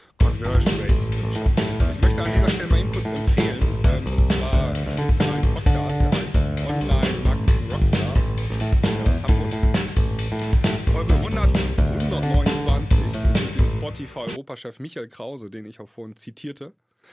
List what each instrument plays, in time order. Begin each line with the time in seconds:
0.20 picked electric bass A1, kick, ride
0.44 picked electric bass G1, ride
0.55 kick
0.66 snare, ride
0.89 picked electric bass A1, kick, ride
1.12 ride
1.23 picked electric bass A1
1.35 picked electric bass A2, ride
1.46 kick
1.57 picked electric bass A2, snare, ride
1.80 picked electric bass E2, kick, ride
2.02 picked electric bass A2, kick, ride
2.25 picked electric bass A2, ride
2.37 kick
2.47 snare, ride
2.70 picked electric bass A1, kick, ride
2.93 ride
3.05 picked electric bass A2
3.16 ride
3.27 kick, snare
3.38 picked electric bass A2, snare, ride
3.61 picked electric bass A1, kick, ride
3.84 picked electric bass D2, kick, ride
4.06 picked electric bass C2, ride
4.18 kick
4.30 snare, ride
4.42 snare
4.53 picked electric bass D2, kick, ride
4.75 ride
4.86 picked electric bass D2, snare
4.97 picked electric bass D3, ride
5.09 kick
5.20 picked electric bass D3, snare, ride
5.43 picked electric bass A1, kick, ride
5.55 snare
5.66 picked electric bass D3, kick, ride
5.89 picked electric bass D3, ride
6.00 kick
6.12 snare, ride
6.34 picked electric bass D2, kick, ride
6.57 ride
6.70 picked electric bass D3
6.81 picked electric bass C2, ride
6.91 kick
7.03 picked electric bass B1, snare, ride
7.25 picked electric bass A1, kick, ride
7.48 picked electric bass A1, kick, ride
7.70 picked electric bass G1, ride
7.82 kick
7.93 snare, ride
8.05 snare
8.15 picked electric bass A1, kick, ride
8.38 ride
8.50 picked electric bass A1, snare
8.60 picked electric bass A2, ride
8.73 kick
8.83 picked electric bass A2, snare, ride
9.06 picked electric bass E2, kick, ride
9.28 picked electric bass A2, kick, ride
9.51 picked electric bass A2, ride
9.63 kick
9.74 snare, ride
9.86 snare
9.96 picked electric bass A1, kick, ride
10.18 ride
10.32 picked electric bass A2
10.41 snare, ride
10.53 kick
10.64 picked electric bass A2, snare, ride
10.87 picked electric bass A1, kick, ride
11.09 picked electric bass D2, kick, ride
11.31 picked electric bass C2, ride
11.44 kick
11.54 snare, ride
11.78 picked electric bass D2, kick, ride
12.00 ride
12.11 picked electric bass D2
12.23 picked electric bass D3, ride
12.34 kick
12.46 picked electric bass D3, snare, ride
12.68 picked electric bass A1, kick, ride
12.90 picked electric bass A1, kick, ride
13.13 picked electric bass A2, ride
13.25 kick
13.35 snare, ride
13.58 picked electric bass A1, kick, ride
14.27 snare